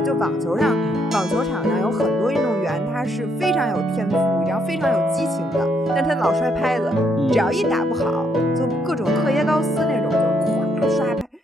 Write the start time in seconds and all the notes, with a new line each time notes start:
Already playing: A2 C#3 E3 C#4 E4 G#4
0.24 D3
0.58 E3 A3 E4 A4
0.94 C#4
1.11 E4
1.31 E4 B4
1.64 A3 G#4 B4
2.00 E4 A4 C#5
2.35 A4 B4 D5
2.69 D3
3.05 A3
3.41 D5 F#5
3.75 F#3
4.10 C#3 B4 E5
4.46 D3
4.81 E3 C#5 E5
5.18 C#4
5.52 E3 G#4 C#5
5.86 E4 D5 F#5
6.24 G#4 B4 E5
6.58 B3 D5
6.63 B4
6.91 A2
6.96 A4 C#5
7.29 B3 G#4 B4
7.64 E4 B4
8.00 E3 A4 C#5
8.34 B2 E4 B4
8.70 C#3
9.05 D3 F3 A3 E4 A4 D5
9.42 A3
9.76 E4 A4 E5
10.10 F3 C#5 E5
10.46 A3
10.82 E4 A4 C#5
11.17 F#2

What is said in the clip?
就网球上，网球场上有很多运动员，他是非常有天赋，然后非常有激情的，但他老摔拍子，只要一打不好，就各种克耶高斯那种，就是咵刷拍